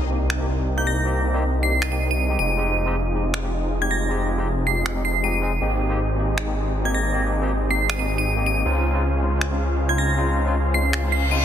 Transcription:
Already playing: C2 C4 D#4 G4 A#4 D#5, sub drop
0.10 A#3 C4 D#4 G4
0.30 finger snap
0.39 A#3 C4 D#4 G4
0.77 A#3 C4 D#4 G4 G6
0.87 A#6
1.05 A#3 C4 D#4 G4
1.34 A#3 C4 D#4 G4
1.62 A#3 C4 D#4 G4 C7
1.82 D#7, finger snap
1.91 A#3 C4 D#4 G4 D#7
2.11 D#7
2.29 G#3 C4 D#4 G4
2.39 F1 C4 D#4 F4 G#4 D#5 D#7
2.57 G#3 C4 D#4 G4
2.86 G#3 C4 D#4 G4
3.14 G#3 C4 D#4 G4
3.34 finger snap
3.43 G#3 C4 D#4 G4
3.81 G#3 C4 D#4 G4 G#6
3.91 A#6
4.09 G#3 C4 D#4 G4
4.38 G#3 C4 D#4 G4
4.66 G#3 C4 D#4 G4 C7
4.86 finger snap
4.95 G#3 C4 D#4 G4
5.05 C7
5.23 G#3 C4 D#4 G4 D#7
5.42 G#3 C4 D#4 G#4
5.61 G#1 A#3 C4 D#4 G4 G#4 D#5
5.89 A#3 C4 D#4 G4
6.18 A#3 C4 D#4 G4
6.38 finger snap
6.46 A#3 C4 D#4 G4
6.84 A#3 C4 D#4 G4 G#6
6.94 A#6
7.13 A#3 C4 D#4 G4
7.41 A#3 C4 D#4 G4
7.70 A#3 C4 D#4 G4 C7
7.90 D#7, finger snap
7.98 A#3 C4 D#4 G4 D#7
8.18 D#7
8.36 A#3 C4 D#4 G4
8.46 D#7
8.64 C#2 G#3 C4 C#4 D#4 F4 G#4 C5 F5
8.93 G#3 C4 D#4 F4
9.21 G#3 C4 D#4 F4
9.41 finger snap
9.50 G#3 C4 D#4 F4
9.88 G#3 C4 D#4 F4 G#6
9.98 A#6
10.16 G#3 C4 D#4 F4
10.45 G#3 C4 D#4 F4
10.73 G#3 C4 D#4 F4 C7
10.93 finger snap, reverse cymbal
11.02 G#3 C4 D#4 F4
11.12 C7
11.30 G#3 C4 D#4 F4 D#7

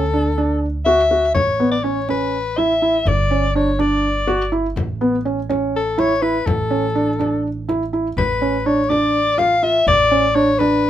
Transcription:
Already playing: D2 A4
0.14 D4
0.38 D4
0.85 F#4 E5
1.11 F#4
1.34 A1 C#5, frame drum
1.60 B3
1.72 D5
1.84 C#4 C#5
2.09 C#4 B4, frame drum
2.58 E4 E5, frame drum
2.82 E4
3.06 G1 D5, frame drum
3.31 C#4
3.55 D4 C#5
3.79 D4 D5, frame drum
4.27 F#4, frame drum
4.52 E4
4.76 A1, frame drum
5.01 B3
5.25 C#4
5.49 C#4, frame drum
5.76 A4
5.98 E4 C#5, frame drum
6.22 E4 B4
6.46 A1 A4, frame drum
6.71 C#4
6.95 D4
7.19 D4, frame drum
7.69 E4, frame drum
7.93 E4
8.17 A1 B4, frame drum
8.42 C#4
8.66 D4 C#5, frame drum
8.90 D4 D5, frame drum
9.38 F4 F5, frame drum
9.63 F4 E5
9.87 A1 D5, frame drum
10.11 C#4, frame drum
10.35 D4 C#5, frame drum
10.59 D4 B4, frame drum

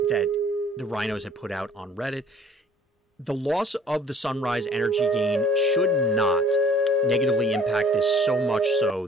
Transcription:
Already playing: G#4
4.20 G#4
4.98 D#5
5.36 C#5
6.47 C#5
7.54 F#5
7.60 D#5
8.58 D#5
8.66 C#5

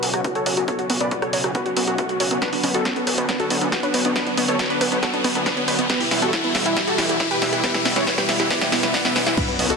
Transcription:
Already playing: B2 C#3 F#3 C#4 F#4, riser
0.03 F#1 F#4, open hi-hat
0.14 F#2 F#4, cross-stick, closed hi-hat
0.24 F#4 B4, kick, closed hi-hat
0.35 A4 C#5 F#5, closed hi-hat
0.46 F#1 F#4 C#5, open hi-hat
0.57 F#1 F#4, closed hi-hat
0.68 B3 A4 C#5, kick, closed hi-hat
0.79 F#4, closed hi-hat
0.90 F#1 B3 F#4, open hi-hat
1.00 F#1 B3 B4 D5, closed hi-hat
1.11 F#4 B4, kick, closed hi-hat
1.22 A4 C#5 F#5, cross-stick, closed hi-hat
1.33 F#2 F#4 C#5, open hi-hat
1.44 F#1 F#4, cross-stick, closed hi-hat
1.55 B3 F#4 B4, kick, closed hi-hat
1.66 F#4, closed hi-hat
1.77 F#1 B3 F#4, open hi-hat
1.87 F#1 F#4, closed hi-hat
1.98 A3 F#4 B4, kick, closed hi-hat
2.09 F#4 F#5, closed hi-hat
2.20 F#1 F#4 C#5, open hi-hat
2.31 F#1 B3 F#4, closed hi-hat
2.42 D3 B3 D4 F#4 B4, kick, snare, closed hi-hat
2.53 B3 D4, open hi-hat
2.64 B1 B3 C#4, open hi-hat
2.74 B1 B3 F#4 A4, closed hi-hat
2.85 B3 C#4, kick, snare, closed hi-hat
2.96 B3, closed hi-hat
3.07 F#1 B4, open hi-hat
3.18 B1 B3 B4, closed hi-hat
3.29 B3 D4, kick, snare, closed hi-hat
3.40 D4 F#4 A4, closed hi-hat
3.50 B1 B3 D4, open hi-hat
3.61 F#1 B3 D4, closed hi-hat
3.72 B3 F#4, kick, snare, closed hi-hat
3.83 D4 B4 C#5, closed hi-hat
3.94 B1 B3 B4, open hi-hat
4.05 B1 B3 D4, closed hi-hat
4.16 B3 D4 B4, kick, snare, closed hi-hat
4.27 B3 D4, closed hi-hat
4.37 B1 B3, open hi-hat
4.48 B1 B3 A4 C#5, closed hi-hat
4.59 B3 F#4, kick, snare, closed hi-hat
4.70 D4 B4 C#5, closed hi-hat
4.81 F#1 B3 B4, open hi-hat
4.92 B1 B3 D4, closed hi-hat
5.03 B3 F#4 A4, kick, snare, closed hi-hat
5.13 B3 D4, closed hi-hat
5.24 B1 B3, open hi-hat
5.35 F#1 B3 D4, closed hi-hat
5.46 D4 F#4 B4, kick, snare, closed hi-hat
5.57 B3 C#5, closed hi-hat
5.68 B1 B3 B4, open hi-hat
5.78 B1 B3, closed hi-hat
5.89 B2 E3 G3 B3 E4 G4 B4, kick, snare, closed hi-hat
6.00 E4 G4, open hi-hat
6.11 E2 E4, snare, open hi-hat
6.22 E2 B3 F#4 A4, closed hi-hat
6.33 E4, kick, snare, closed hi-hat
6.44 B3 E4, closed hi-hat
6.55 E1 E5, snare, open hi-hat
6.66 E2 E4 E5, closed hi-hat
6.76 E4 G4, kick, snare, closed hi-hat
6.87 F#4 G4 A4, closed hi-hat
6.98 E2 E4 G4, snare, open hi-hat
7.09 E1 E4 G4, closed hi-hat
7.20 E4 B4, kick, snare, closed hi-hat
7.31 G4 B4 G5, closed hi-hat
7.42 E2 E4 E5, snare, open hi-hat
7.53 E2 E4 G4, closed hi-hat
7.63 B3 G4 B4, kick, snare, closed hi-hat
7.74 E4 G4, snare, closed hi-hat
7.85 E2 B3 E4, snare, open hi-hat
7.96 E2 B3 E4 C#5, snare, closed hi-hat
8.07 E4 B4, kick, snare, closed hi-hat
8.18 G4 B4 G5, snare, closed hi-hat
8.29 E1 E4 E5, snare, open hi-hat
8.39 E2 E4 G4, snare, closed hi-hat
8.50 B3 B4 D5, kick, snare, closed hi-hat, swell
8.61 E4 G4, snare, closed hi-hat
8.72 E2 B3 E4, snare, open hi-hat
8.83 E4 B4, snare, closed hi-hat
8.94 B3 D5 F#5, kick, snare, open hi-hat
9.05 B3 E4, snare, closed hi-hat
9.16 E2 E4 B4, snare, open hi-hat
9.26 E2 E4 E5, snare, closed hi-hat
9.37 D3 F#3 B3 C#4 D4 F#4 B4, kick, closed hi-hat, crash, sub drop
9.48 B3, closed hi-hat
9.59 B1 B3, open hi-hat
9.70 B1 F#4 A4, closed hi-hat

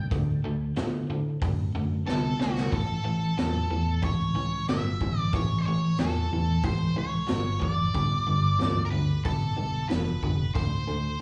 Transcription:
0.11 D2 D3 A3, kick, open hi-hat
0.44 D2 D3 A3
0.76 A2 D3 B3, snare, open hi-hat
1.09 A2 D3 A3
1.42 F#2 D3 A3, kick, open hi-hat
1.75 F#2 D3 A3
2.07 C2 D3 B3 A4, snare
2.40 C2 D3 A3 F#4, snare
2.57 snare
2.72 A1 A2 E3 A4, kick, open hi-hat
3.05 A1 A2 E3
3.38 E2 A2 F#3, snare, open hi-hat
3.70 E2 A2 E3
4.02 A2 E3 C#5, kick, open hi-hat
4.35 C#2 A2 E3
4.68 G1 A2 F#3 E5, snare, open hi-hat
5.01 G1 A2 E3, kick
5.20 D5
5.33 A1 A2 E3 C#5, kick, open hi-hat
5.59 C5
5.66 A1 A2 E3 C#5
5.98 E2 A2 F#3 A4, snare, open hi-hat
6.32 E2 A2 E3
6.63 A2 E3 C5, kick, open hi-hat
6.96 C#2 A2 E3 C#5
7.28 G1 A2 F#3, snare, open hi-hat
7.60 F#1 A2 E3 D5, kick
7.94 G1 G2 D3, kick, open hi-hat
8.27 G1 G2 D3
8.59 D2 G2 E3, snare, open hi-hat
8.85 A#4
8.91 D2 G2 D3 B4
9.25 B1 G2 D3 A4, kick, open hi-hat
9.57 B1 G2 D3
9.89 F1 G2 E3 B4, snare, open hi-hat
10.23 F1 G2 D3, kick
10.55 D2 D3 A3 C5, kick, open hi-hat
10.88 D2 D3 A3

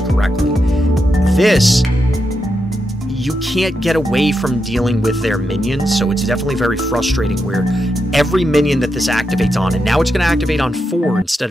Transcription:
Already playing: F#3 B3 D4 A4
0.10 B3, kick, shaker
0.38 D2 D4, shaker
0.56 B3, kick, shaker
0.68 shaker
0.85 A3
0.97 kick, shaker
1.14 F#3, shaker
1.26 F#3, shaker
1.55 A1 F#3, shaker
1.73 B1, shaker
1.85 B3, finger snap, shaker
2.13 A3, kick, shaker
2.31 A3, shaker
2.42 A1 G3 C4 E4 A4, shaker
2.72 A3, shaker
2.89 shaker
3.01 C4, shaker
3.30 E4, shaker
3.47 C4, shaker
3.59 shaker
3.76 A3
3.88 shaker
4.05 G3, shaker
4.17 G3, shaker
4.46 A3, shaker
4.63 shaker
4.75 A1 C4, shaker
5.04 E4, shaker
5.21 C4, shaker
5.34 shaker
5.50 A3
5.63 shaker
5.80 G3, shaker
5.92 G3, shaker
6.21 A3, shaker
6.37 shaker
6.50 C4, shaker
6.79 E4, shaker
6.96 C4, shaker
7.08 B1 F#3 B3 D4, shaker
7.25 A3
7.37 shaker
7.54 F#3, shaker
7.66 F#3, shaker
7.96 A3, shaker
8.13 shaker
8.25 B3, shaker
8.54 D4, shaker
8.70 B3, shaker
8.83 shaker
8.99 A3
9.12 shaker
9.28 F#3, shaker
9.41 B1 F#3 B4, shaker
9.70 A3, shaker
9.87 shaker
9.99 B3, shaker
10.29 D4, shaker
10.45 B3, shaker
10.74 A3
11.03 F#3
11.16 F#3

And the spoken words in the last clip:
correctly. This, you can't get away from dealing with their minions. So it's definitely very frustrating where every minion that this activates on, and now it's going to activate on four instead